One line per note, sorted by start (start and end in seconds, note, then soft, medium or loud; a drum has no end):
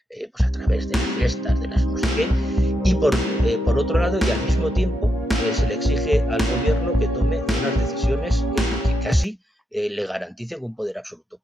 0.39 0.60 C2 medium
0.39 4.72 G3 medium
0.39 4.72 C4 medium
0.39 4.72 D#4 medium
0.39 2.56 C5 medium
0.67 0.87 C2 medium
0.94 1.04 C2 medium
0.94 snare loud
1.21 1.32 C2 medium
1.49 1.69 C2 medium
1.76 1.96 C2 medium
2.03 2.24 C2 medium
2.03 snare loud
2.30 2.51 C2 medium
2.57 2.78 C2 loud
2.57 4.74 A#4 medium
2.85 3.05 C2 medium
3.12 3.22 C2 medium
3.12 snare loud
3.39 3.50 C2 medium
3.67 3.87 C2 medium
3.94 4.15 C2 loud
4.21 4.42 C2 medium
4.21 snare loud
4.35 snare soft
4.49 4.69 C2 medium
4.76 4.96 A#1 medium
4.76 9.08 A#3 medium
4.76 9.08 C#4 medium
4.76 6.92 F4 medium
4.76 9.08 C#5 medium
5.03 5.24 A#1 medium
5.30 5.41 A#1 medium
5.30 snare loud
5.58 5.68 A#1 medium
5.85 6.06 A#1 medium
6.12 6.33 A#1 medium
6.39 6.60 A#1 medium
6.39 snare loud
6.67 6.87 A#1 medium
6.94 7.15 A#1 loud
6.94 9.10 G4 medium
7.21 7.42 A#1 medium
7.48 7.59 A#1 medium
7.48 snare loud
7.76 7.86 A#1 medium
8.03 8.24 A#1 medium
8.30 8.51 A#1 medium
8.58 8.78 A#1 medium
8.58 snare loud
8.71 snare soft
8.85 9.05 A#1 medium
9.12 9.24 C2 loud
9.12 9.24 G3 medium
9.12 9.24 C4 medium
9.12 9.24 D#4 medium
9.12 9.24 C5 medium
9.12 kick loud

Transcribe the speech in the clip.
pues a través de las fiestas, de las no sé qué, y por otro lado, y al mismo tiempo, eh, se le exige al gobierno que tome unas decisiones eh, que casi eh, le garanticen un poder absoluto.